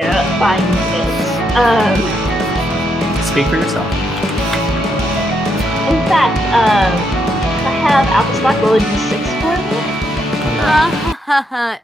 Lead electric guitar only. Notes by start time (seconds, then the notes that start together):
Already playing: C#4 C#5
0.30 E4 E5
0.45 F#4 F#5
0.60 D4 D5
0.76 E4 E5
1.07 E4 E5
1.21 C#4 C#5
1.36 F#4 F#5
1.81 G4 G5
2.10 A4 A5
2.26 F#4 F#5
2.58 E4 E5
2.71 E4 E5
3.00 G#4 G#5
3.17 A4 A5
4.38 C#4 C#5
4.54 C#4 C#5
5.15 E4 E5
5.29 F#4 F#5
5.45 D4 D5
5.61 E4 E5
5.91 E4 E5
6.07 C#4 C#5
6.22 F#4 F#5
6.68 G4 G5
6.97 A4 A5
7.13 F#4 F#5
7.44 E4 E5
7.57 E4 E5
7.90 E4 E5
8.04 C#5 C#6
8.81 D4 D5
9.26 E4 E5
9.42 F#4 F#5
9.57 E4 E5
9.86 E4 E5
10.19 D4 D5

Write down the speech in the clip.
uh, find it. Um, Speak for yourself. In fact, um, could I have Applestock roll a d6 for me? Oh no.